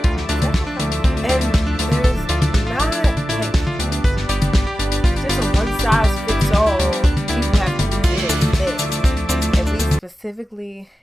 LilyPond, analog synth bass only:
\new Staff \with { instrumentName = "Analog synth bass" } { \clef bass \time 4/4 \key d \dorian \tempo 4 = 120 d,8 d,8 d,8 d,8 d,8 d,8 d,8 d,8 | d,,8 d,8 a,,8 a,,8 a,,8 a,,8 d,8 d,8 | g,,8 g,,8 g,,8 g,,8 g,,8 g,,8 g,,8 g,,8 | g,8 g,,8 d,8 d,8 d,8 d,8 g,,8 g,,8 |
d,8 d,8 d,8 d,8 d,8 d,8 d,8 d,8 | }